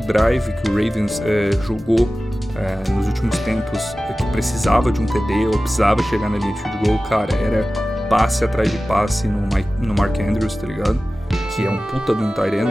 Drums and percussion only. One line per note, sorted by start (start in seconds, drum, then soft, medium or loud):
0.18 kick medium
0.18 closed hi-hat medium
0.65 finger snap loud
0.65 closed hi-hat medium
1.08 closed hi-hat soft
1.52 kick medium
1.52 closed hi-hat medium
1.98 kick loud
1.98 closed hi-hat medium
2.42 closed hi-hat medium
2.86 closed hi-hat medium
3.32 snare medium
3.32 closed hi-hat medium
3.75 closed hi-hat medium
4.18 kick medium
4.18 closed hi-hat medium
4.64 kick loud
4.64 closed hi-hat medium
5.08 closed hi-hat medium
5.53 closed hi-hat medium
5.98 snare medium
5.98 closed hi-hat medium
6.41 closed hi-hat soft
6.85 kick loud
6.85 closed hi-hat medium
7.30 kick loud
7.30 closed hi-hat medium
7.75 closed hi-hat medium
8.19 closed hi-hat medium
8.65 snare loud
8.65 closed hi-hat medium
9.08 closed hi-hat soft
9.51 kick medium
9.51 closed hi-hat medium
9.97 kick loud
9.97 closed hi-hat medium
10.41 closed hi-hat medium
10.85 kick medium
10.85 closed hi-hat medium
11.31 kick loud
11.31 snare medium